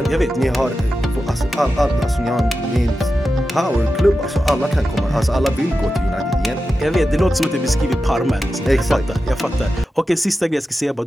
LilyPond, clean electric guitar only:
\new Staff \with { instrumentName = "Clean electric guitar" } { \time 4/4 \key bes \lydian \tempo 4 = 122 r8 f'16 d'16 r16 d'16 r16 f'16 d'16 r8 d'16 r16 c'16 r16 bes16 | r8 d'16 c'16 r16 c'16 r16 d'16 c'16 r8 c'16 r8 d'16 c'16 | r8 f'16 d'16 r16 d'16 r16 f'16 d'16 r8 d'16 r16 c'16 r16 a16 | r8 d'16 c'16 r16 c'16 r16 d'16 c'16 r8 c'16 r8 d'16 c'16 |
r8 f'16 d'16 r16 d'16 r16 f'16 d'16 r8 d'16 r16 c'16 r16 bes16 | }